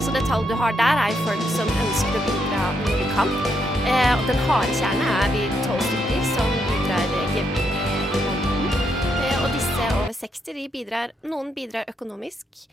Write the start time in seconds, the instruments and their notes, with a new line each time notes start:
Already playing: picked electric bass A1, overdriven electric guitar A2 E3, lead electric guitar C#5
0.20 picked electric bass F#1, overdriven electric guitar A2 E3, kick
0.50 overdriven electric guitar A2 E3
0.79 overdriven electric guitar A2 E3
1.09 overdriven electric guitar A2 E3, lead electric guitar C#5, snare
1.25 snare
1.39 overdriven electric guitar A2 E3, snare
1.54 snare
1.67 picked electric bass G1, overdriven electric guitar G2 D3 G3 B3 D4 G4, lead electric guitar B4, steel-string acoustic guitar B4, kick, crash, cowbell
1.96 picked electric bass G1, overdriven electric guitar G2 D3 G3, steel-string acoustic guitar D4 G4 B4, kick, closed hi-hat
2.01 lead electric guitar D5
2.11 overdriven electric guitar G3 B3 D4 G4, closed hi-hat
2.26 picked electric bass G1, overdriven electric guitar G2 D3 G3 B3 D4 G4, snare, closed hi-hat, cowbell
2.31 steel-string acoustic guitar B4
2.42 lead electric guitar C5
2.56 picked electric bass G1, overdriven electric guitar G2 D3 G3 B3 D4 G4, steel-string acoustic guitar B4, closed hi-hat
2.72 muted overdriven electric guitar stroke
2.85 picked electric bass G1, overdriven electric guitar G2 D3 G3, steel-string acoustic guitar G3 D4 G4 B4, lead electric guitar E5, kick, closed hi-hat, cowbell
3.01 overdriven electric guitar G3 B3 D4 G4, closed hi-hat
3.14 picked electric bass G1, overdriven electric guitar G2 D3 G3 B3 D4, steel-string acoustic guitar B4, closed hi-hat
3.19 overdriven electric guitar G4
3.31 muted overdriven electric guitar stroke, closed hi-hat
3.41 picked electric bass G1, overdriven electric guitar G2, lead electric guitar D5, closed hi-hat
3.45 overdriven electric guitar G2 D3 G3 B3 D4 G4, steel-string acoustic guitar B4, snare, cowbell
3.60 closed hi-hat
3.74 picked electric bass G1, overdriven electric guitar G2 D3 G3 B3 D4, steel-string acoustic guitar B4, kick, closed hi-hat
3.78 overdriven electric guitar G4
4.00 overdriven electric guitar C3, lead electric guitar C5, cowbell
4.04 picked electric bass C2, steel-string acoustic guitar E3, overdriven electric guitar G3 C4 E4 G4 C5, kick, closed hi-hat
4.19 closed hi-hat
4.32 picked electric bass C2, overdriven electric guitar C3 G3 C4, steel-string acoustic guitar G3 C4 E4 C5, kick, closed hi-hat
4.48 overdriven electric guitar C4 E4 G4 C5, closed hi-hat
4.61 picked electric bass C2, overdriven electric guitar C3 G3 C4 E4, lead electric guitar C5, snare, closed hi-hat, cowbell
4.65 overdriven electric guitar G4 C5
4.77 closed hi-hat
4.90 picked electric bass C2, overdriven electric guitar C3 G3 C4 E4 C5, steel-string acoustic guitar C5, closed hi-hat
4.94 steel-string acoustic guitar G3, overdriven electric guitar G4 C5
5.07 muted overdriven electric guitar stroke, closed hi-hat
5.19 picked electric bass C2, overdriven electric guitar C3 G3 C4, steel-string acoustic guitar C3 E3 G3 C4 E4 C5, kick, closed hi-hat, cowbell
5.35 overdriven electric guitar C4 E4 G4 C5
5.49 picked electric bass C2, overdriven electric guitar C3 G3 C4 E4 G4, steel-string acoustic guitar G3 C5, closed hi-hat
5.53 overdriven electric guitar C5
5.65 muted overdriven electric guitar stroke
5.78 picked electric bass A2, overdriven electric guitar C3 G3 C4 E4 G4 C5, lead electric guitar C5, snare, closed hi-hat, cowbell
5.96 closed hi-hat
6.07 picked electric bass C2, overdriven electric guitar C3 G3 C4 E4 G4 C5, steel-string acoustic guitar G3, kick, closed hi-hat
6.25 closed hi-hat
6.36 picked electric bass G1, overdriven electric guitar G2 D3 G3 B3 D4 G4, lead electric guitar B4, kick, closed hi-hat, cowbell
6.41 steel-string acoustic guitar B4
6.66 picked electric bass G1, overdriven electric guitar G2 D3 G3, steel-string acoustic guitar G4 B4, lead electric guitar D5, kick, closed hi-hat
6.71 steel-string acoustic guitar D4
6.82 overdriven electric guitar G3 B3 D4 G4, closed hi-hat
6.96 picked electric bass G1, overdriven electric guitar G2 D3 G3 B3 D4 G4, snare, closed hi-hat, cowbell
7.01 steel-string acoustic guitar B4
7.25 picked electric bass G1, overdriven electric guitar G2 D3 G3 B3 D4 G4, steel-string acoustic guitar B4, closed hi-hat
7.42 muted overdriven electric guitar stroke
7.54 picked electric bass G1, overdriven electric guitar G2 D3 G3, steel-string acoustic guitar G3 D4 G4 B4, lead electric guitar E5, kick, closed hi-hat, cowbell
7.71 overdriven electric guitar G3 B3 D4 G4, closed hi-hat
7.84 picked electric bass G1, overdriven electric guitar G2 D3 G3 B3 D4, steel-string acoustic guitar B4, closed hi-hat
7.89 overdriven electric guitar G4
8.00 muted overdriven electric guitar stroke, closed hi-hat
8.12 picked electric bass G1, overdriven electric guitar G2 D3 G3, lead electric guitar D5, snare, closed hi-hat, cowbell
8.16 overdriven electric guitar B3 D4 G4, steel-string acoustic guitar B4
8.29 closed hi-hat
8.42 picked electric bass G1, overdriven electric guitar G2 D3 G3 B3 D4, steel-string acoustic guitar B4, kick, closed hi-hat
8.47 overdriven electric guitar G4
8.69 overdriven electric guitar F2, lead electric guitar F5, closed hi-hat, cowbell
8.73 picked electric bass F1, overdriven electric guitar F2 C3 F3 A3 C4 F4, steel-string acoustic guitar C5, kick
8.87 closed hi-hat
9.01 picked electric bass F1, overdriven electric guitar F2 C3 F3, steel-string acoustic guitar F4 C5, kick, closed hi-hat
9.05 steel-string acoustic guitar C4
9.17 overdriven electric guitar F3 A3 C4 F4, closed hi-hat
9.28 picked electric bass F1, overdriven electric guitar F2 C3 F3, lead electric guitar F5, snare, closed hi-hat, cowbell
9.32 overdriven electric guitar F3 A3 C4 F4, steel-string acoustic guitar C5
9.46 closed hi-hat
9.60 picked electric bass F1, overdriven electric guitar F2 C3 F3 A3 C4 F4, steel-string acoustic guitar C5, closed hi-hat
9.75 muted overdriven electric guitar stroke, closed hi-hat
9.89 picked electric bass F1, overdriven electric guitar F2 C3 F3, steel-string acoustic guitar F3 A3 C4 F4 C5, kick, closed hi-hat, cowbell
10.04 overdriven electric guitar C4 F4